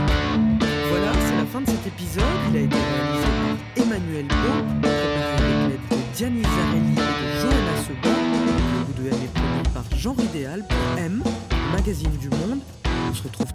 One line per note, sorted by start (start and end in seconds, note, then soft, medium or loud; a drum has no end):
0.08 0.33 D3 medium
0.08 0.34 A3 medium
0.08 0.34 D4 loud
0.08 kick loud
0.08 crash medium
0.34 0.55 D3 medium
0.34 0.55 A3 medium
0.61 1.13 D4 medium
0.61 1.13 A4 medium
0.61 1.14 D5 loud
0.61 snare loud
0.61 crash medium
1.14 1.39 D3 medium
1.14 1.40 A3 loud
1.14 1.40 D4 loud
1.14 kick loud
1.14 crash medium
1.67 snare loud
1.67 crash medium
2.19 2.45 D3 loud
2.19 2.45 A3 loud
2.19 2.46 D4 loud
2.19 kick loud
2.19 crash medium
2.46 2.67 D3 medium
2.46 2.67 A3 medium
2.71 3.24 D4 loud
2.71 3.25 A4 loud
2.71 3.25 D5 medium
2.71 snare loud
2.71 crash medium
3.23 3.50 D3 medium
3.23 3.51 A3 loud
3.23 3.51 D4 loud
3.23 kick loud
3.23 crash medium
3.79 snare loud
3.79 crash medium
4.30 4.57 D3 loud
4.30 4.57 A3 loud
4.30 4.57 D4 loud
4.30 kick loud
4.30 crash medium
4.59 4.80 D3 medium
4.59 4.80 A3 medium
4.83 5.37 D4 medium
4.83 5.37 A4 loud
4.83 5.38 D5 loud
4.83 snare loud
4.83 crash medium
5.38 5.64 D3 loud
5.38 5.65 A3 loud
5.38 5.65 D4 loud
5.38 kick loud
5.38 crash medium
5.91 snare loud
5.91 crash medium
6.44 6.70 D3 medium
6.44 6.70 A3 loud
6.44 6.71 D4 loud
6.44 kick loud
6.44 crash medium
6.71 6.93 D3 medium
6.71 6.93 A3 medium
6.96 7.51 D4 medium
6.96 7.51 A4 loud
6.96 7.51 D5 loud
6.96 snare loud
6.96 crash medium
7.51 7.77 D3 medium
7.51 7.77 A3 medium
7.51 7.78 D4 loud
7.51 kick loud
7.51 crash medium
8.03 8.57 E3 medium
8.03 8.57 B3 medium
8.03 8.57 E4 medium
8.03 snare loud
8.03 crash medium
8.32 snare medium
8.46 snare medium
8.57 8.79 E2 medium
8.57 8.79 B2 medium
8.57 8.80 E3 medium
8.57 kick loud
8.57 open hi-hat medium
8.72 snare soft
9.11 snare loud
9.11 open hi-hat soft
9.36 9.59 E2 loud
9.36 9.59 B2 loud
9.36 9.60 E3 loud
9.36 kick medium
9.64 kick loud
9.64 open hi-hat medium
9.92 kick medium
10.18 snare loud
10.18 open hi-hat medium
10.71 10.93 E2 medium
10.71 10.93 B2 medium
10.71 10.93 E3 medium
10.71 kick loud
10.71 open hi-hat medium
11.25 snare loud
11.25 open hi-hat medium
11.51 11.73 E2 loud
11.51 11.73 B2 medium
11.51 11.74 E3 loud
11.51 kick medium
11.78 kick loud
11.78 open hi-hat medium
12.05 kick medium
12.31 snare loud
12.31 open hi-hat medium
12.85 13.07 E2 medium
12.85 13.07 B2 loud
12.85 13.07 E3 medium
12.85 kick loud
12.85 open hi-hat medium
13.39 snare loud
13.39 open hi-hat medium